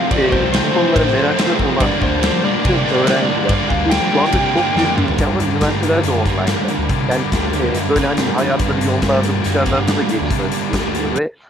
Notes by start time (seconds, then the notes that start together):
Already playing: F3 A3 C4 F4 A4 F5
0.10 F2 C3 F3 A3 C4 D5, kick, ride bell
0.31 C2 F3 A3 C4 C5, kick
0.52 C3 F3 A3 C4 C5, snare, ride bell
0.63 D3
0.72 F3 A3 C4
0.93 F2 A2 C3 F3 A3 C4, kick, ride bell
1.07 snare
1.14 F3 A3 C4
1.36 C3 F3 A3 C4, snare, ride bell
1.59 kick
1.78 G2 D3 G3 A#3 D4 G4 A#4, kick, ride bell
1.82 D5
1.99 D2 G3 A#3 D4, kick
2.03 C5
2.21 D3 G3 A#3 D4, snare, ride bell
2.33 F3
2.42 G3 A#3 D4 D5
2.63 G2 C3 D3 G3 A#3 D4, kick, ride bell
2.85 G3 A#3 D4, snare
3.05 D3 G3 A#3 D4, snare, ride bell
3.48 G2 D3 G3 A#3 D4 D5, kick, ride bell
3.69 D2 G3 A#3 D4 F5, kick
3.90 D3 G3 A#3 D4 G5, snare, ride bell
4.01 F3
4.12 G3 A#3 D4
4.25 snare
4.32 G2 C3 D3 G3 A#3 D4, kick, ride bell
4.55 G3 A#3 D4, snare
4.75 F2 D3 G3, snare
4.79 A#3 D4
4.96 G2, mid tom
5.08 floor tom
5.17 G2 D3 G3 D4 G4 A#4, kick, closed hi-hat
5.21 A#3 D4
5.40 D3, closed hi-hat
5.61 G2 G3, kick, snare, closed hi-hat
5.83 D3, closed hi-hat
6.03 F#2 G3, closed hi-hat
6.26 A#3, kick, closed hi-hat
6.35 G2
6.47 G3, snare, closed hi-hat
6.68 D3, closed hi-hat
6.78 D2
6.89 G2 C3 D3 G3 A#3 D4, kick, closed hi-hat
7.11 D3, closed hi-hat
7.32 D2 G3, kick, snare, closed hi-hat
7.53 D3, snare, closed hi-hat
7.74 F#2 G3, closed hi-hat
7.96 A#3, kick, closed hi-hat
8.17 G3, snare, closed hi-hat
8.28 F#2
8.38 D3, closed hi-hat
8.58 G2 D3 G3 A#3 D4 G4, kick, closed hi-hat
8.81 D3, closed hi-hat
9.02 G2 G3, kick, snare, closed hi-hat
9.23 D3, snare, closed hi-hat
9.44 F#2 G3, closed hi-hat
9.66 A#3, kick, closed hi-hat
9.77 G2
9.87 G3, snare, closed hi-hat
10.09 D3, closed hi-hat
10.20 D2
10.30 G2 C3 D3 G3 A#3 D4, kick, closed hi-hat
10.52 D3, closed hi-hat
10.73 D2 G3, kick, snare, closed hi-hat
10.95 D3, closed hi-hat
11.16 F#2, closed hi-hat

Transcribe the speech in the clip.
e, bu konulara meraklı olan bütün öğrenciler ki şu anda çok büyük bir imkan var. Üniversiteler de online'da. Yani e, böyle hani hayatları yollarda dışarılarda da geçme, geçmiyor ve